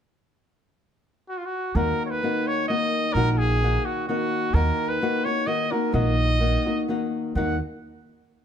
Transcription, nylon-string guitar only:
1.75 D#3 A#3 D#4 F#4
2.23 D#3 A#3 D#4 F#4
2.69 D#3 A#3 D#4 F#4
3.16 D#3 A#3 D#4 F#4
3.62 D#3 A#3 D#4 F#4
4.09 D#3 A#3 D#4 F#4
4.56 D#3 A#3 D#4 F#4
5.01 D#3 A#3 D#4 F#4
5.26 A#3 D#4 F#4
5.47 D#3 A#3 D#4 F#4
5.72 A#3 D#4 F#4
5.93 D#3 A#3 D#4 F#4
6.40 D#3 A#3 D#4 F#4
6.66 A#3 D#4 F#4
6.88 D#3 A#3 D#4 F#4
7.35 D#3 A#3 D#4 F#4

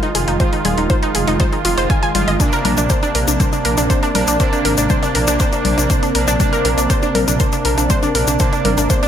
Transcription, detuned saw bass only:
0.15 F1
0.28 F1
0.65 D#1
0.78 D#1
1.15 F1
1.28 F1
1.65 F1
1.78 F1
2.15 G1
2.28 G1
2.65 A#1
2.78 A#1
3.15 A#1
3.28 A#1
3.65 A#1
3.78 A#1
4.15 A#1
4.28 A#1
4.65 G#1
4.78 G#1
5.15 A#1
5.28 A#1
5.65 A#1
5.78 A#1
6.15 A#1
6.28 A#1
6.65 A#1
6.78 A#1
7.15 A#1
7.28 A#1
7.65 A#1
7.78 A#1
8.15 A#1
8.28 A#1
8.65 G#1
8.78 G#1

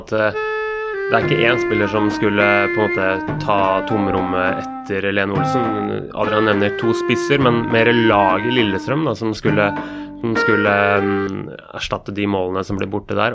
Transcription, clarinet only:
0.33 A4
0.94 G4
1.22 F4
1.81 D#4
1.87 D4
1.95 D#4
2.41 F4
2.99 D#4
3.29 D4
3.37 D#4
3.45 D4
3.53 D#4
3.62 D4
3.90 C4
5.35 C4
6.25 A4
6.54 G4
6.83 F4
7.33 F4
7.41 D#4
9.48 D4
10.36 A#4
10.65 A4
10.96 G4

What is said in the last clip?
At uh, det er ikke én spiller som skulle på en måte ta tomrommet etter Lene Olsen. Adrian nevner to spisser, men mer laget Lillestrøm da, som skulle som skulle um, erstatte de målene som ble borte der.